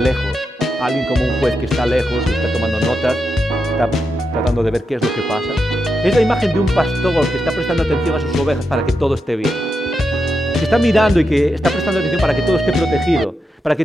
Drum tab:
HH |x-x-x-x-x-x-x-x-|x-x-x-x-x-x-x-x-|x-x-x-x-x-x-x-x-|x-x-x-x-x-x-x-x-|
SD |----o-------oo--|----o-------o---|----o-------o---|----o-------oo--|
BD |o-------o-------|o-------o-------|o-------o-------|o-------o-------|

HH |x-x-x-x-x-x-x-x-|x-x-x-x-x-x-x-x-|
SD |----o-------o-o-|----o-------o---|
BD |o-------o-------|o-------o-------|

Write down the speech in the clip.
lejos, alguien como un juez que está lejos y está tomando notas, está tratando de ver qué es lo que pasa. Es la imagen de un pastor que está prestando atención a sus ovejas para que todo esté bien. Que está mirando y que está prestando atención para que todo esté protegido, para que